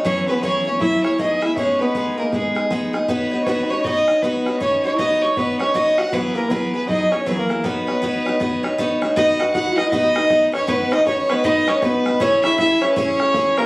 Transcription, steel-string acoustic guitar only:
X:1
M:4/4
L:1/8
Q:"Swing" 1/4=158
K:B
V:1 name="Steel-string acoustic guitar"
[E,F,B,EG] [B,EG] [E,F,B,EG] [B,EG] [F,B,EG] [B,EG] [E,F,B,EG] [B,EG] | [G,B,DG] [B,DG] [G,B,DG] [B,DG] [G,B,DG] [B,DG] [G,B,DG] [B,DG] | [B,DFc] [DFc] [B,DFc] [DFc] [B,DFc] [DFc] [B,DFc] [DFc] | [B,DFc] [DFc] [B,DFc] [DFc] [B,DFc] [DFc] [B,DFc] [DFc] |
[E,F,B,EG] [B,EG] [E,F,B,EG] [B,EG] [F,B,EG] [B,EG] [E,F,B,EG] [B,EG] | [B,DFc] [DFc] [B,DFc] [DFc] [B,DFc] [DFc] [B,DFc] [DFc] | [B,DFB] [DFB] [B,DFB] [DFB] [B,DFB] [DFB] [B,DFB] [DFB] | [B,DFB] [DFB] [B,DFB] [DFB] [B,DFB] [DFB] [B,DFB] [DFB] |
[CEGc] [EGc] [CEGc] [EGc] [CEGc] [EGc] [CEGc] [EGc] |]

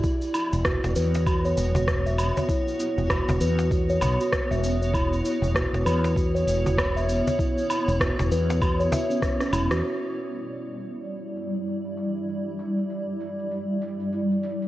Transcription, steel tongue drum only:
X:1
M:4/4
L:1/16
Q:"Swing 16ths" 1/4=98
K:Edor
V:1 name="Steel tongue drum"
E z E z F z B z F c z F2 e2 c | E z E z F z B z F c z F2 e2 c | E z E z F z B z F c z F2 e2 c | E z E z F z B z F c e C z C E F |
z16 | z16 |]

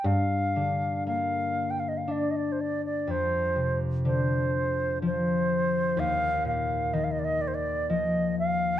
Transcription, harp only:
X:1
M:3/4
L:1/8
Q:1/4=62
K:Gm
V:1 name="Harp" clef=bass
G,, D, B,2 D2 | F,, C, D,2 F,2 | E,, B,, E,2 F,2 |]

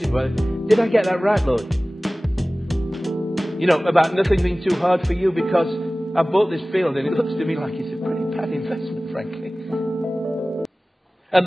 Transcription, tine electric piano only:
X:1
M:4/4
L:1/16
Q:"Swing 16ths" 1/4=90
K:Ephr
V:1 name="Tine electric piano"
z16 | z16 | z16 | z12 [Be] [Ad] [Gc] [EA] |]
V:2 name="Tine electric piano"
[E,G,B,EG]2 [E,G,B,EG]6 z8 | [E,G,B,EG]2 [E,G,B,EA]6 z8 | [E,A,B,CA]6 z4 [E,A,B,CA]4 z2 | [E,A,B,CA]6 z4 [E,A,B,CA]4 z2 |]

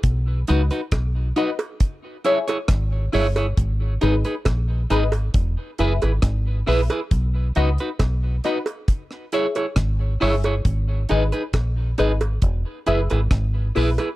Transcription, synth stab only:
X:1
M:4/4
L:1/16
Q:1/4=68
K:B
V:1 name="Synth stab"
z2 [DFBd] z3 [DFBd] z3 [EGce] z3 [EGce] z | z2 [DGBd] z3 [DGBd] z3 [EGBe] z3 [EGBe] z | z2 [DFBd] z3 [DFBd] z3 [EGce] z3 [EGce] z | z2 [DGBd] z3 [DGBd] z3 [EGBe] z3 [EGBe] z |]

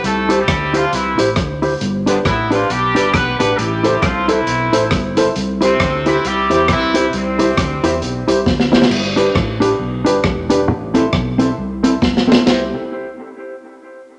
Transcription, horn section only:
X:1
M:4/4
L:1/16
Q:"Swing" 1/4=135
K:C
V:1 name="Horn section"
[A,EA]3 [G,EG]3 [F,DF]2 [E,CE]4 z4 | z2 [D,B,D]2 [E,B,E]2 [F,DF]2 [G,DG]2 [G,EG]2 [B,GB]2 [B,GB]2 | [G,EG]4 [F,CF]2 [E,CE]8 z2 | z2 [C,A,C]4 [E,CE]2 [G,EG]2 [G,EG]2 [E,CE]4 |
[C,G,C]12 z4 | z16 | z16 | z16 |]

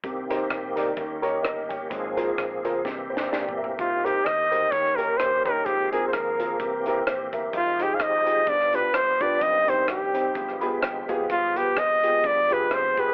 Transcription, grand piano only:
X:1
M:4/4
L:1/8
Q:"Swing" 1/4=128
K:Cm
V:1 name="Grand piano"
z [EGBc] z [EGBd] z [EGB_d] [Be] [dg]- | [_dg] [FABc] z [FABc] z [Gc] [G=d] [B=e]- | [B=e] [_EGBc] z [EGBc] z [EGB_d] z [EGBd] | z [CFAB] z [CFAB] z [C=EGB] [Gc] [B=e]- |
[B=e] [_EFGA] z [EFGA] z [DFG=B] z [DFGB] | z [CEGc] z [CEGc] z [=B,FGA=b] g [B,FGAf] | z [=B,FG=B] z [B,FGA] z [B,FGA] z [B,FGA] |]
V:2 name="Grand piano" clef=bass
C,3 z E,3 z | A,,3 z C,3 z | C,3 z E,3 z | A,,3 z C,3 z |
z4 G,,3 z | G,,3 z G,,3 z | z4 G,,3 z |]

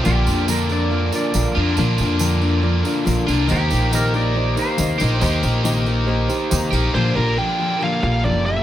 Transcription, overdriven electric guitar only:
X:1
M:4/4
L:1/8
Q:1/4=139
K:Bblyd
V:1 name="Overdriven electric guitar"
[B,,D,B,DF]6- [B,,D,B,DF] [B,,D,B,DF] | [B,,D,B,DF]6- [B,,D,B,DF] [B,,D,B,DF] | [_E,B,_EG]6- [E,B,EG] [E,B,EG] | [_E,B,_EG]6- [E,B,EG] [E,B,EG] |
[B,,D,B,DF]8 |]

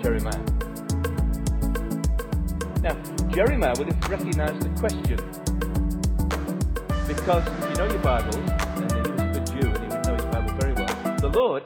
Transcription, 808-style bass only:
X:1
M:4/4
L:1/16
Q:1/4=105
K:D
V:1 name="808-style bass" clef=bass
A,,,3 A,,, z2 E,,2 A,,,3 G,,,2 z A,,, z | D,,3 D,, z2 A,,,2 D,,3 C,,2 z D,, z | D,,3 D,, z2 A,,,2 D,,3 C,,2 z D,, z | D,,3 D,, z2 A,,,2 D,,3 C,,2 z D,, z |
E,,3 E,, z2 B,,,2 E,,3 D,,2 z E,, z |]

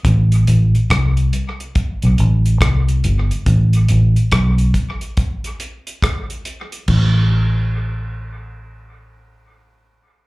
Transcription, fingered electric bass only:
X:1
M:4/4
L:1/16
Q:"Swing 16ths" 1/4=70
K:Am
V:1 name="Fingered electric bass" clef=bass
A,,,2 A,,, z C,,2 z3 B,,, A,,,2 C,,2 G,,, z | A,,,2 A,,, z B,,,2 z8 z2 | A,,,16 |]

